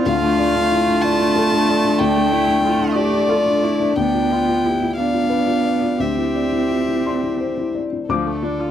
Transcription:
Already playing: cello F4
0.05 felt piano D2, viola A3, violin F5
0.23 felt piano D4
0.39 felt piano D5
0.56 felt piano D4
0.72 felt piano E4
0.88 felt piano D4
1.02 felt piano D5, violin A5
1.20 felt piano D4
1.36 felt piano A4
1.53 felt piano D4
1.69 felt piano D5
1.85 felt piano D4
1.99 felt piano D2, cello D4, violin G5
2.16 felt piano A3
2.32 cello E4, felt piano D5
2.48 felt piano D4
2.64 felt piano E4, cello F4
2.80 felt piano D4
2.94 cello G4, violin D5, felt piano D5
3.12 felt piano D4
3.29 cello F4, felt piano A4
3.46 felt piano D4
3.63 cello E4, felt piano D5
3.80 felt piano D4
3.96 felt piano D2, viola B3, cello D4, violin G5
4.14 felt piano F4
4.32 cello F4, felt piano D5
4.48 felt piano F4
4.65 cello E4, felt piano G4
4.82 felt piano F4
4.96 viola B3, cello D4, felt piano D5, violin F5
5.14 felt piano F4
5.30 felt piano B4
5.47 felt piano F4
5.66 felt piano D5
5.82 felt piano F4
5.99 felt piano D2, viola C4, cello G4, violin E5
6.17 felt piano E4
6.35 felt piano D5
6.52 felt piano E4
6.71 felt piano F4
6.89 felt piano E4
7.06 felt piano D5 C6
7.24 felt piano E4
7.41 felt piano C5
7.58 felt piano E4
7.75 felt piano D5
7.93 felt piano E4
8.09 felt piano D2 D6, cello D3, viola F3, violin A4
8.27 viola A3
8.43 viola D4, felt piano F4 D5
8.60 viola F4

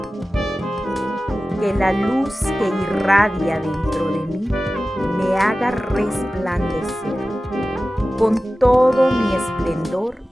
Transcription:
Already playing: flugelhorn G#4
0.11 euphonium G#3, french horn C4, snare
0.23 snare
0.33 tuba F1, euphonium G#3, french horn C4, flugelhorn G#4, trumpet D5, kick
0.47 snare
0.59 euphonium G#3, french horn C4, flugelhorn G#4, trumpet C5, snare
0.71 snare
0.81 tuba C2, euphonium G#3, french horn C4, flugelhorn G#4, trumpet B4, snare
0.94 snare
1.06 euphonium G#3, french horn C4, snare
1.16 snare
1.27 tuba F1, euphonium G#3, french horn C4, flugelhorn C4, trumpet G4, kick, snare
1.53 euphonium G#3, french horn C4, flugelhorn F4, trumpet G#4, snare
1.66 snare
1.75 tuba C2, euphonium G#3, french horn C4, kick
1.80 flugelhorn C4, trumpet G4
1.88 snare
2.00 euphonium G#3, french horn C4, snare
2.10 snare
2.21 euphonium G#3, french horn C4, snare
2.31 snare
2.42 tuba C2, euphonium G3, french horn D#4, trumpet G4, kick
2.46 flugelhorn D#4
2.53 snare
2.66 euphonium G3, french horn D#4, flugelhorn F4, snare
2.70 trumpet G#4
2.78 snare
2.89 tuba G2, euphonium G3, french horn D#4, flugelhorn D#4, trumpet G4, snare
3.02 snare
3.14 euphonium G3, french horn D#4, flugelhorn F4, trumpet G#4, snare
3.36 tuba C2, euphonium G3, french horn D#4, flugelhorn D#4, trumpet G4, snare
3.61 euphonium G3, french horn D#4, flugelhorn G4, trumpet B4, snare
3.83 tuba G2, euphonium G3, french horn D#4, flugelhorn G4, trumpet C5, kick
3.98 snare
4.06 euphonium G3, french horn D#4, snare
4.27 euphonium G3, french horn D#4, snare
4.41 snare
4.49 tuba G1, euphonium G3, french horn B3, flugelhorn B4, trumpet D5, kick
4.63 snare
4.71 euphonium G3, french horn B3
4.75 flugelhorn G#4, trumpet C5, snare
4.85 snare
4.94 tuba D2, euphonium G3, french horn B3, flugelhorn G4, trumpet B4, snare
5.10 snare
5.20 euphonium G3, french horn B3, snare
5.41 tuba G1, euphonium G3, french horn B3, snare
5.46 flugelhorn D4, trumpet G4
5.67 euphonium G3, french horn B3, flugelhorn F4, trumpet G#4, snare
5.90 tuba D2, euphonium G3, french horn B3, flugelhorn D4, trumpet G4, kick
5.97 flugelhorn D4, trumpet F4, snare
6.06 flugelhorn D#4, trumpet G4
6.14 euphonium G3, french horn B3, snare
6.34 euphonium G3, snare
6.39 french horn B3
6.46 snare
6.54 tuba F1, euphonium G#3, trumpet G4, kick
6.59 flugelhorn C4, french horn C4
6.68 snare
6.79 euphonium G#3, flugelhorn F4, trumpet G#4, snare
6.84 french horn C4
6.93 snare
7.02 tuba C2, euphonium G#3, flugelhorn C4, trumpet G4, snare
7.07 french horn C4, flugelhorn F4, trumpet G#4
7.14 flugelhorn D#4, trumpet G4, snare
7.26 euphonium G#3, flugelhorn F4, trumpet G#4, snare
7.32 french horn C4
7.47 euphonium G#3, flugelhorn C4
7.51 tuba F1, trumpet G4, snare
7.55 french horn C4
7.73 euphonium G#3, flugelhorn G4, trumpet B4, snare
7.81 french horn C4
7.95 euphonium G#3, flugelhorn G#4, trumpet C5, kick
7.99 tuba C2, french horn C4
8.10 snare
8.21 euphonium G#3, french horn C4, snare
8.43 euphonium G#3, french horn C4, snare
8.62 tuba F1, euphonium G#3, flugelhorn C4, trumpet F4, kick
8.66 french horn C4
8.78 snare
8.90 euphonium G#3, french horn C4, snare
9.01 snare
9.10 tuba C2, euphonium G#3, french horn C4, snare
9.25 snare
9.33 euphonium G#3, french horn C4, snare
9.58 tuba F1, euphonium G#3, french horn C4, kick, snare
9.72 snare
9.81 euphonium G#3, french horn C4
9.85 snare

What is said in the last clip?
Que la luz que irradia dentro de mí me haga resplandecer con todo mi esplendor